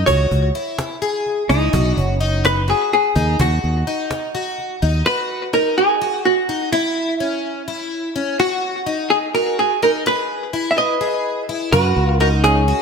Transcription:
0.06 C#2 F#4 C#5, cajon bass
0.31 C#2, cajon bass
0.55 E4, cajon slap
0.79 cajon slap
1.02 G#4, cajon slap
1.26 cajon slap
1.49 C#2 D#4 E4, cajon bass
1.73 B1 F#4, cajon bass
1.97 F#1 C#4, cajon bass
2.21 D#4, cajon slap
2.45 B4, cajon slap
2.68 F#4 G#4, cajon slap
2.92 G#4, cajon slap
3.16 D#2 D#4, cajon bass
3.39 D#2 F#4, cajon bass
3.63 D#2, cajon slap
3.87 D#4, cajon slap
4.11 cajon slap
4.35 F#4, cajon slap
4.58 cajon slap
4.82 D#2 D#4, cajon slap
5.06 F#4 B4
5.53 D#4 A#4
5.78 G#4
6.01 F#4
6.25 F#4
6.49 D#4
6.72 E4
7.20 C#4
7.68 E4
8.16 C#4
8.40 F#4
8.87 D#4
9.10 G#4
9.35 F#4 A#4
9.59 G#4
9.82 D#4 A#4
10.06 G#4 B4
10.53 E4
10.71 E5
10.77 B4 D#5
11.01 G#4
11.49 E4
11.72 F#2 F#4 B4, cajon bass
11.97 C#2, cajon slap
12.06 F4 A#4
12.20 D#4 F#4 A#4
12.44 C#4 G#4, cajon slap
12.68 F#4, cajon slap

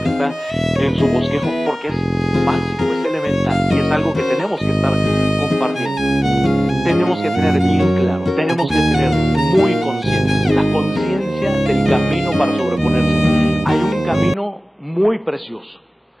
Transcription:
0.05 C4 D#4 G#4 F5
0.30 D#5
0.50 E1 E5
0.75 C#5
0.88 B4
0.98 B3 E4 G#4 D#5
1.22 C#5
1.42 B3 E4 G#4 B4
1.66 A#4
1.82 A#4
1.89 F1 G#4
2.34 C4 F4 G#4
2.79 C4 F4 G#4 A#4
3.05 C5
3.25 F#1 C#5
3.50 F5
3.70 C#4 F#4 A#4 D#5
3.95 C#5
4.15 C#4 F#4 A#4 C5
4.39 A#4
4.59 G#1 D#5
5.04 C4 D#4 G#4
5.50 C4 D#4 G#4
5.75 C3 G#5
5.86 C#3 A#5
5.97 C#2 C#3 G#5
6.23 A#2 F#5
6.43 G#2 C#4 F4 G#4 F5
6.69 C3 G#5
6.89 G#2 C#4 F4 G#4 D#5
7.06 A#2 F#5
7.13 G#2 F5
7.33 F#2 A#2 F#5
7.59 A#2 F#5
7.79 F#2 C#4 F#4 A#4 C#5
8.26 C#4 F#4 A#4
8.49 C3 G#5
8.58 C#3 A#5
8.69 D#2 D#3 G#5
8.93 A#2 F#5
9.12 A#2 D#4 F#4 A#4 F5
9.35 C#3 A#5
9.56 A#2 D#4 F#4 A#4 F5
9.80 A#2 F#5
10.04 G#1 C3 G#5
10.27 C3 G#5
10.48 G#2 C4 D#4 G#4 D#5
10.95 D#2 C4 D#4 G#4 A#4
11.19 D#2 C5
11.42 C#2 G#2 C#5
11.66 G#2 F5
11.86 C#4 D#4 D#5
11.90 G#2 G#4
12.12 F5
12.18 G#2
12.32 C#4 D#4 G#4 D#5
12.39 G#2
12.58 F2 C#5
12.78 D#2 G2 D#5
13.24 A#3 D#4 G4
13.66 D#2 A#3 D#4 G4 A#4
13.92 D#2 C5
14.12 G#1 F2 C#5

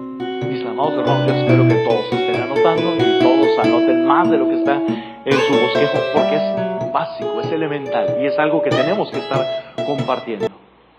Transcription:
Already playing: D3 C4
0.20 F#4
0.41 D3
0.83 D4
1.05 C3 B4
1.28 F#4
1.47 B2 E4
1.69 A2 A4
1.90 B4
2.12 C#4 F#4
2.34 A2 E4
2.56 A4
2.75 E4 B4
2.97 A2 F#4
3.20 E4
3.43 A4
3.61 A2 E4
4.25 A3
4.65 C#4
4.88 A3
5.31 A4 C#5
5.53 A3 A4 C#5
5.75 C5 E5
5.94 G4 C5 E5
6.16 G3 E5
6.57 F#3
6.81 E3
7.22 G#4
7.43 E3
7.86 D5
8.08 E3
8.71 E3 E5
9.12 G#4 E5
9.34 D3 E5
9.78 E5
9.98 D3 E5
10.40 A4 E5

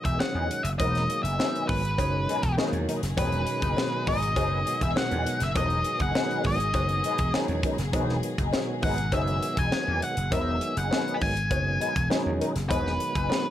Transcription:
Already playing: B2 D#3 F#4 G#4
0.05 E1 F#3 B3 D#4 G#4 E5, kick, closed hi-hat
0.19 D#3 F#3 G#3 C#4 F#5, snare, cowbell
0.35 E2 F#3 B3 D#4 G#4
0.50 muted clean electric guitar stroke, closed hi-hat
0.63 F#1 E5, muted clean electric guitar stroke, closed hi-hat
0.79 E1 D#3 F#3 G#3 A#3 B3 D#4 A#4 D#5, kick, closed hi-hat, cowbell
0.95 snare, closed hi-hat
1.10 muted clean electric guitar stroke, closed hi-hat
1.23 F#1 F#3 B3 D#4 G#4 E5, closed hi-hat
1.38 D#3 F#3 G#3 B3 D#4 G#4, snare, cowbell
1.55 closed hi-hat
1.68 G#1 B4, muted clean electric guitar stroke, kick, open hi-hat
1.84 muted clean electric guitar stroke, closed hi-hat
1.98 F#1 D#3 F#3 G#3 C#4, muted clean electric guitar stroke, kick, closed hi-hat, cowbell
2.14 muted clean electric guitar stroke
2.29 F#3 B3 D#4 G#4, closed hi-hat
2.43 E1, muted clean electric guitar stroke, kick, closed hi-hat
2.57 D#3 F#3 G#3 A#3 B3 D#4 G#4, snare, cowbell
2.73 E2, muted clean electric guitar stroke, closed hi-hat
2.88 F#3 B3 D#4 A#4, closed hi-hat
3.03 F#1, muted clean electric guitar stroke, snare, closed hi-hat
3.17 E1 D#3 F#3 G#3 B3 C#4 D#4 G#4 B4, kick, closed hi-hat, cowbell
3.32 closed hi-hat
3.47 muted clean electric guitar stroke, closed hi-hat
3.62 F#1 F#3 B3 D#4 G#4, kick, closed hi-hat
3.77 D#3 F#3 G#3 B3, snare, cowbell
3.92 muted clean electric guitar stroke
4.06 G#1 F#3 B3 D#4 G#4 D#5, kick, open hi-hat
4.21 muted clean electric guitar stroke, closed hi-hat
4.36 F#1 D#3 F#3 G#3 B3 D#4 G#4, kick, closed hi-hat, cowbell
4.66 muted clean electric guitar stroke, closed hi-hat
4.81 E1 F#3 B3 D#4 G#4 E5, kick, closed hi-hat
4.96 D#3 F#3 G#3 B3 F#5, muted clean electric guitar stroke, snare, cowbell
5.10 E2 F#3 B3 D#4 G#4, closed hi-hat
5.26 closed hi-hat
5.40 F#1 E5, muted clean electric guitar stroke, snare, closed hi-hat
5.55 E1 D#3 F#3 G#3 B3 D#4 A#4 D#5, kick, closed hi-hat, cowbell
5.70 closed hi-hat
5.84 muted clean electric guitar stroke, closed hi-hat
6.00 F#1 F#3 B3 D#4 G#4 F#5, kick, closed hi-hat
6.15 D#3 F#3 G#3 B3 D#4 G#4, snare, cowbell
6.31 closed hi-hat
6.44 G#1 D#5, kick, open hi-hat
6.60 muted clean electric guitar stroke, closed hi-hat
6.74 F#1 D#3 F#3 G#3 B3, muted clean electric guitar stroke, kick, closed hi-hat, cowbell
6.89 muted clean electric guitar stroke, closed hi-hat
7.04 F#3 B3 D#4 G#4, closed hi-hat
7.18 E1, muted clean electric guitar stroke, kick, closed hi-hat
7.33 D#3 F#3 G#3 B3 C#4 D#4 G#4, snare, cowbell
7.48 E2, muted clean electric guitar stroke, closed hi-hat
7.63 F#3 B3 D#4 A#4, kick, closed hi-hat
7.78 F#1, muted clean electric guitar stroke, snare, closed hi-hat
7.92 E1 D#3 F#3 G#3 B3 D#4 G#4, kick, closed hi-hat, cowbell
8.09 snare
8.23 muted clean electric guitar stroke, closed hi-hat
8.38 F#1 F#3 B3 D#4 G#4, kick, closed hi-hat
8.52 D#3 F#3 G#3 A#3, snare, cowbell
8.61 B3
8.70 muted clean electric guitar stroke
8.83 G#1 F#3 B3 D#4 G#4 F#5, kick, open hi-hat
8.98 muted clean electric guitar stroke, closed hi-hat
9.12 F#1 D#3 F#3 G#3 B3 D#4 G#4 E5, kick, closed hi-hat, cowbell
9.27 closed hi-hat
9.43 muted clean electric guitar stroke, closed hi-hat
9.57 E1 F#3 B3 D#4 G#4 G#5, kick, closed hi-hat
9.71 D#3 F#3 G#3 B3, snare, cowbell
9.88 E2 F#3 B3 D#4 G#4
10.02 F#5, closed hi-hat
10.17 F#1, muted clean electric guitar stroke, closed hi-hat
10.31 E1 D#3 F#3 G#3 B3 D#4 A#4 E5, kick, closed hi-hat, cowbell
10.61 muted clean electric guitar stroke, closed hi-hat
10.77 F#1 F#3 B3 D#4 G#4 F#5, closed hi-hat
10.90 D#3 F#3 G#3 B3 D#4 G#4, snare, cowbell
11.08 closed hi-hat
11.14 B5
11.21 G#1 G#5, muted clean electric guitar stroke, kick, open hi-hat
11.35 muted clean electric guitar stroke, closed hi-hat
11.50 F#1 D#3 F#3 G#3 B3, kick, closed hi-hat, cowbell
11.66 muted clean electric guitar stroke
11.80 F#3 B3 D#4 G#4, closed hi-hat
11.96 E1, kick, closed hi-hat
12.09 D#3 F#3 G#3 B3 C#4 D#4 G#4, snare, cowbell
12.25 E2, muted clean electric guitar stroke
12.40 F#3 B3 D#4 A#4, closed hi-hat
12.54 F#1, muted clean electric guitar stroke, snare, closed hi-hat
12.69 E1 D#3 F#3 G#3 B3 D#4 G#4 B4, kick, closed hi-hat, cowbell
12.87 snare
13.00 muted clean electric guitar stroke, closed hi-hat
13.15 F#1 F#3 B3 D#4 G#4, kick, closed hi-hat
13.29 D#3 F#3 G#3 B3, snare, cowbell
13.45 muted clean electric guitar stroke

